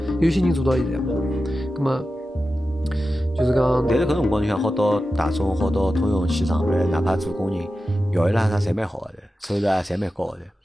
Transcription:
Already playing: G#3 C4 G4 D5
0.08 C2 D4
0.43 D2 C4
0.78 A#1 D4
0.98 C4
1.08 A#3 D4
1.12 C2 D#4 G4
2.36 D2
2.85 D2
3.18 D#2
3.38 G4 D#5
3.53 A#1 F4 D5
3.73 D4 A#4
3.84 A#3 D5
3.88 C2 C4 F4
4.24 D#4
4.57 C4
4.92 D4
5.11 D2
5.26 D#4
5.60 D2 A#3
5.95 D#2 C4
6.29 D#2 A#3
6.49 G#3
6.60 C4 G#4
6.64 F2 D#4 G4
7.88 G2
8.37 G2
8.71 G#2

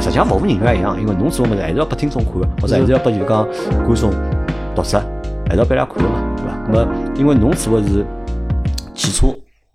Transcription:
Already playing: A#1 G#3 B3 D4 F4
0.29 D1, kick, closed hi-hat
0.61 F#3
0.66 D#1 A#3, kick, closed hi-hat
0.71 C#4
0.75 F4
1.08 closed hi-hat
1.29 F1, closed hi-hat
1.45 finger snap, snare, closed hi-hat
1.82 closed hi-hat
2.08 closed hi-hat
2.19 A#1, kick, closed hi-hat
2.43 kick
2.58 kick, closed hi-hat
2.81 kick, closed hi-hat
2.94 C5 F5, finger snap, snare, closed hi-hat
3.20 G#4 C#5
3.34 F#4 C5, closed hi-hat
3.58 F4 A#4
3.65 G#3
3.70 C#2 C4, kick, closed hi-hat
3.74 D#4
3.79 F4
4.12 closed hi-hat
4.32 G#1, kick
4.48 finger snap, snare, closed hi-hat
4.86 closed hi-hat
5.23 G#1, closed hi-hat
5.46 kick
5.62 kick, closed hi-hat
5.96 A#1 G#3 B3, finger snap, closed hi-hat
6.00 D4 F4, snare
6.37 D1, closed hi-hat
6.69 F#3
6.74 D#1 A#3, kick, closed hi-hat
6.78 C#4
6.83 D#4
6.90 F4
7.15 closed hi-hat
7.36 F1, kick
7.52 finger snap, snare, closed hi-hat
7.87 kick, closed hi-hat
8.27 A#1, closed hi-hat
8.50 kick
8.66 kick, closed hi-hat
9.02 finger snap, snare, closed hi-hat

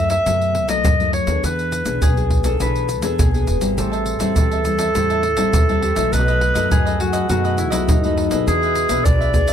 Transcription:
Already playing: F#2 F#3 A3 D#4 G#4 B4 E5
0.10 E5, pandeiro, shaker
0.26 F#2 B2 F#3 A3, pandeiro, shaker, surdo
0.42 pandeiro, shaker
0.55 pandeiro
0.68 B1 F#3 A3 D#4 D#5, pandeiro, shaker
0.84 F#2, pandeiro, shaker, surdo
1.00 F#3 A3 D#4, pandeiro, shaker
1.13 C#5, pandeiro
1.27 D#2 B3 D4 G#4, pandeiro, shaker
1.44 E2 E3 B4, pandeiro, shaker, surdo
1.59 pandeiro, shaker
1.72 pandeiro, shaker
1.85 B1 B3 D4 G#4, pandeiro, shaker
2.02 B1 B2 G#4, pandeiro, shaker, surdo
2.17 B3 D4 G#4, pandeiro, shaker
2.30 pandeiro, surdo
2.44 B3 D4 G#4 A4, pandeiro, shaker
2.60 B1 E3 B3 D4 G#4 B4, pandeiro, shaker, surdo
2.75 pandeiro, shaker
2.89 pandeiro, shaker
3.02 E2 B3 D4 G#4 A4, pandeiro, shaker
3.19 B1 B2 G#4, pandeiro, shaker, surdo
3.34 B3 D4 G#4, pandeiro, shaker
3.47 E1, pandeiro, shaker
3.61 G#1 G3 C4 E4, pandeiro, shaker
3.77 A1 A2 G4 A4 C5 E5 A5, pandeiro, shaker, surdo
3.92 C5 E5 A5, pandeiro, shaker
4.06 pandeiro, shaker
4.19 E2 G3 C4 E4 C5 E5 A5, pandeiro, shaker
4.35 E2 E3 G4 C5 E5 A5, pandeiro, shaker, surdo
4.51 C5 E5 A5, pandeiro, shaker
4.65 G3 C4 E4, muted cavaquinho stroke, pandeiro, shaker
4.78 C5 E5 A5, pandeiro, shaker
4.95 E2 A2 G3 C4 E4 G4 C5 E5 A5, pandeiro, shaker, surdo
5.10 C5 E5 A5, pandeiro, shaker
5.23 muted cavaquinho stroke, pandeiro
5.37 A1 G3 C4 E4 C5 E5 A5, pandeiro, shaker
5.53 E2 E3, pandeiro, shaker, surdo
5.69 G3 C4 E4 C5 E5 A5, pandeiro, shaker
5.82 G4 C5 E5 A5, pandeiro
5.96 A#1 F#3 A3 D#4 C5 E5 A5, pandeiro, shaker
6.13 B1 B2 D#4 A4 B4 D#5, pandeiro, shaker, surdo
6.28 A4 B4 D#5, pandeiro, shaker
6.41 pandeiro
6.54 F#2 F#3 A3 D#4 A4 B4 D#5, pandeiro, shaker
6.70 F#2 D#4 G#4 A4 B4 D#5, pandeiro, shaker, surdo
6.85 A4 B4 D#5, pandeiro, shaker
6.99 F#3 A3 D#4 F#4, muted cavaquinho stroke, pandeiro
7.13 A4 B4 D#5, pandeiro, shaker
7.29 F#2 B2 F#3 A3 D#4 F#4 A4 B4 D#5, pandeiro, shaker, surdo
7.44 A4 B4 D#5, pandeiro, shaker
7.57 E4, muted cavaquinho stroke, pandeiro, shaker
7.70 B1 F#3 A3 D#4 A4 B4 D#5, pandeiro, shaker
7.89 F#2 D#4, pandeiro, shaker, surdo
8.03 F#3 A3 D#4 A4 B4 D#5, pandeiro, shaker
8.16 D#4 A4 B4 D#5, pandeiro
8.31 B1 B3 D4 G#4 A4 B4 D#5, pandeiro, shaker
8.47 E2 E3 D4 G#4 B4 E5, pandeiro, shaker, surdo
8.62 G#4 B4 E5, pandeiro, shaker
8.75 pandeiro, shaker
8.89 B1 B3 D4 G#4 B4 E5, pandeiro, shaker
9.05 B1 B2 D4 G#4 B4 D5 E5, pandeiro, shaker, surdo
9.20 G#4 B4 E5, pandeiro, shaker
9.34 B3 D4 G#4, muted cavaquinho stroke, pandeiro, shaker, surdo
9.48 G#4 B4 E5, pandeiro, shaker

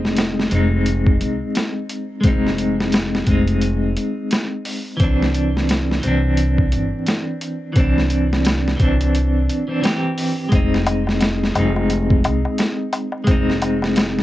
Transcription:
Already playing: F1 G#3 C4 D#4
0.05 snare
0.17 snare, closed hi-hat
0.40 snare
0.48 F1 G#3 C4, closed hi-hat
0.55 D#4
0.86 closed hi-hat
1.07 kick
1.20 C2, closed hi-hat
1.55 snare, closed hi-hat
1.89 closed hi-hat
2.21 F1 G#3 C4, kick, closed hi-hat
2.27 D#4
2.47 snare
2.58 closed hi-hat
2.80 snare
2.92 snare, closed hi-hat
3.15 snare
3.24 F1 G#3 C4, kick, closed hi-hat
3.30 D#4
3.47 closed hi-hat
3.61 closed hi-hat
3.97 closed hi-hat
4.31 snare, closed hi-hat
4.65 open hi-hat
4.97 C2 E3 C4, kick, closed hi-hat
5.04 D4
5.22 snare
5.34 closed hi-hat
5.57 snare
5.69 snare, closed hi-hat
5.91 snare
6.00 C2 E3 C4, closed hi-hat
6.07 D4
6.37 closed hi-hat
6.58 kick
6.72 G1, closed hi-hat
7.06 snare, closed hi-hat
7.41 closed hi-hat
7.73 C2 E3 C4, kick, closed hi-hat
7.80 D4
7.98 snare
8.10 closed hi-hat
8.33 snare
8.45 snare, closed hi-hat
8.68 snare
8.76 C2 E3 C4, kick, closed hi-hat
8.83 D4
9.01 closed hi-hat
9.15 closed hi-hat
9.49 closed hi-hat
9.68 E3 C4 D4
9.81 E3 C4 G4, snare, closed hi-hat
10.18 open hi-hat
10.49 F1 G#3 C4, kick, closed hi-hat, darbuka tek
10.55 D#4
10.74 snare
10.86 closed hi-hat, darbuka tek
11.07 snare, darbuka tek
11.20 snare, closed hi-hat, darbuka tek
11.43 snare
11.52 F1 G#3 C4, closed hi-hat, darbuka tek
11.59 D#4
11.76 darbuka tek
11.90 closed hi-hat, darbuka tek
12.10 kick
12.24 C2, closed hi-hat, darbuka tek
12.45 darbuka tek
12.58 snare, closed hi-hat, darbuka tek
12.93 closed hi-hat, darbuka tek
13.12 darbuka tek
13.24 F1 G#3 C4, kick, closed hi-hat, darbuka tek
13.31 D#4
13.50 snare
13.62 closed hi-hat, darbuka tek
13.82 snare, darbuka tek
13.96 snare, closed hi-hat, darbuka tek
14.18 snare

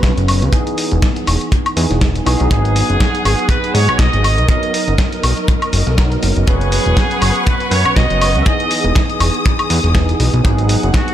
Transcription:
Already playing: F#3 B3 C#4 B4
0.03 B1, kick, snare, closed hi-hat
0.17 F#1, closed hi-hat
0.28 open hi-hat, high woodblock
0.42 C#2, closed hi-hat
0.51 E3 B3 D#4 G#4, kick, closed hi-hat
0.67 closed hi-hat
0.78 open hi-hat
0.92 E1, closed hi-hat
1.02 kick, snare, closed hi-hat
1.16 closed hi-hat
1.27 E1, open hi-hat, high woodblock
1.41 closed hi-hat
1.52 kick, closed hi-hat
1.66 closed hi-hat, high woodblock
1.76 E2 E3 B3 D#4 G#4, open hi-hat
1.91 E1, snare, closed hi-hat
2.01 kick, snare, closed hi-hat
2.15 closed hi-hat
2.26 B1 E3 B3 D#4 G#4, open hi-hat, high woodblock
2.40 B1, closed hi-hat
2.50 F#3 B3 D#4 G#4 F#5, kick, closed hi-hat
2.65 closed hi-hat
2.76 open hi-hat
2.90 F#1, closed hi-hat
3.00 kick, snare, closed hi-hat
3.15 closed hi-hat
3.25 G#1, open hi-hat, high woodblock
3.39 closed hi-hat
3.49 B4, kick, closed hi-hat
3.64 closed hi-hat
3.74 G#2 F#3 B3 D#4 G#4 C#5, open hi-hat
3.89 B1, closed hi-hat, high woodblock
3.98 B1 D#5, kick, snare, closed hi-hat
4.13 G#1, closed hi-hat
4.24 A#4 D#5, open hi-hat, high woodblock
4.38 B1, closed hi-hat
4.48 F#3 B3 D#4 A#4 D#5, kick, closed hi-hat
4.63 closed hi-hat
4.74 open hi-hat
4.88 F#1, closed hi-hat
4.98 kick, snare, closed hi-hat
5.12 closed hi-hat
5.23 B1, open hi-hat, high woodblock
5.37 closed hi-hat
5.48 kick, closed hi-hat
5.62 closed hi-hat, high woodblock
5.73 F#1, open hi-hat
5.87 B1, snare, closed hi-hat
5.97 F#3 B3 D#4 A#4, kick, snare, closed hi-hat
6.12 closed hi-hat
6.23 F#1, open hi-hat
6.36 F#1, closed hi-hat
6.47 F#1 F#3 B3 C#4 G#4 B4 F#5 C#6, kick, closed hi-hat
6.61 closed hi-hat
6.72 open hi-hat
6.86 E1, closed hi-hat
6.97 kick, snare, closed hi-hat
7.11 closed hi-hat
7.22 F#1, open hi-hat, high woodblock
7.36 closed hi-hat
7.47 B4, kick, closed hi-hat
7.60 closed hi-hat
7.70 F#2 F#3 B3 C#4 B4 C#5, open hi-hat
7.85 B1, closed hi-hat, high woodblock
7.96 B1 D#5, kick, snare, closed hi-hat
8.10 F#1, closed hi-hat
8.21 open hi-hat, high woodblock
8.35 C#2, closed hi-hat
8.40 E5
8.45 E3 B3 D#4 G#4 D#5 D#6, kick, closed hi-hat
8.60 closed hi-hat
8.71 open hi-hat
8.84 E1, closed hi-hat
8.95 kick, snare, closed hi-hat
9.10 closed hi-hat
9.20 E1, open hi-hat, high woodblock
9.34 closed hi-hat
9.45 kick, closed hi-hat
9.59 closed hi-hat, high woodblock
9.70 E2, open hi-hat
9.84 E1, snare, closed hi-hat
9.94 E3 B3 D#4 G#4, kick, snare, closed hi-hat
10.09 closed hi-hat
10.20 B1, open hi-hat
10.34 B1, closed hi-hat
10.43 G#1 F#3 B3 D#4 G#4 F#5, kick, closed hi-hat
10.58 closed hi-hat
10.69 open hi-hat
10.83 F#1, closed hi-hat
10.94 F#4, kick, snare, closed hi-hat
11.08 closed hi-hat

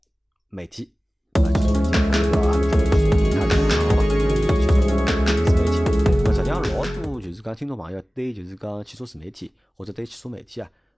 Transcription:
1.35 C#2 E3 G#4 C#5 E5 C#6, kick, closed hi-hat
1.45 closed hi-hat
1.55 C#2 G#3, kick, closed hi-hat
1.62 C5, closed hi-hat
1.68 closed hi-hat
1.74 C#4, closed hi-hat
1.84 E2, closed hi-hat
1.94 C#2 G#3 A4, kick, snare, clap, closed hi-hat
2.14 E3 G#4, snare, clap, closed hi-hat
2.24 closed hi-hat
2.33 C#2 G#3, kick, closed hi-hat
2.43 G#4, closed hi-hat
2.53 C#4, closed hi-hat
2.63 closed hi-hat
2.73 C#2 E3 A4, kick, closed hi-hat
2.79 closed hi-hat
2.86 closed hi-hat
2.92 G#1 D#3 G#4 D#5, kick, closed hi-hat
2.99 closed hi-hat
3.05 closed hi-hat
3.12 G#1 G#3, kick, closed hi-hat
3.18 F#4, closed hi-hat
3.25 closed hi-hat
3.31 G#2 C#4, closed hi-hat
3.41 G#1, closed hi-hat
3.51 G#1 G#3 G#4, kick, snare, clap, open hi-hat
3.71 D#2 D#3 G#4, snare, clap, closed hi-hat
3.81 closed hi-hat
3.90 G#1 G#3, kick, closed hi-hat
4.00 A4, closed hi-hat
4.10 C#4 G#4, closed hi-hat
4.20 closed hi-hat
4.30 D#3 F#4, closed hi-hat
4.36 closed hi-hat
4.43 closed hi-hat
4.49 C#2 E3 C#5 E5, kick, closed hi-hat
4.56 closed hi-hat
4.62 closed hi-hat
4.68 C2 G#3, kick, closed hi-hat
4.75 C5, closed hi-hat
4.82 closed hi-hat
4.88 C#4, closed hi-hat
4.98 closed hi-hat
5.08 C#2 G#3 A4, kick, snare, clap, closed hi-hat
5.28 E3 G#4, snare, clap, closed hi-hat
5.37 E2, closed hi-hat
5.47 E2 G#3, kick, closed hi-hat
5.57 G#4, closed hi-hat
5.67 C#4, closed hi-hat
5.77 closed hi-hat
5.86 C#2 E3 A4, kick, closed hi-hat
5.93 closed hi-hat
5.99 closed hi-hat
6.06 F#1 F#3 G#4 A4 F#5, kick, closed hi-hat
6.12 closed hi-hat
6.19 closed hi-hat
6.26 F#1 A3, kick, closed hi-hat
6.35 F#4, closed hi-hat
6.45 C#4, closed hi-hat
6.55 closed hi-hat
6.64 F#1 A3 G#4, kick, snare, clap, open hi-hat
6.84 F#3 G#4, snare, clap, closed hi-hat
6.94 closed hi-hat
7.04 F#1 A3, kick, closed hi-hat
7.14 A4, closed hi-hat
7.24 F#1 C#4, kick, closed hi-hat
7.33 closed hi-hat
7.43 F#3, closed hi-hat
7.48 closed hi-hat
7.53 closed hi-hat
7.58 closed hi-hat

